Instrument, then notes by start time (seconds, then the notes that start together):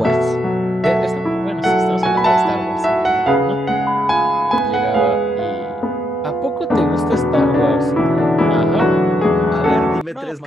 grand piano
0.04 B2 A4 E5
0.44 F#3
0.84 F#4 A4 E5
1.25 E4
1.64 F#3 A4 F#5
2.03 F#4 G#5
2.17 B5
2.24 E5 F#5 A5
2.45 E4
2.84 F#4 E5
3.05 F#5
3.26 C#3 G#4 B4 F5
3.67 G#3 F#5
4.09 F4 G#5
4.51 B3 G#5
4.74 F#5
4.94 G#3 G#4 B4 F5
5.39 F4
5.83 B3
6.27 F4
6.70 E2 D3 G#3 B3 D4
7.12 B2 B3
7.34 C#3 C#4
7.54 D3 D4
7.96 B2 E3 E4
8.18 D3 D4
8.39 E3 G#3 B3 E4
8.79 D3 F#3 F#4
9.21 E2 G#3 G#4
9.64 A3 C#4 F#4 A4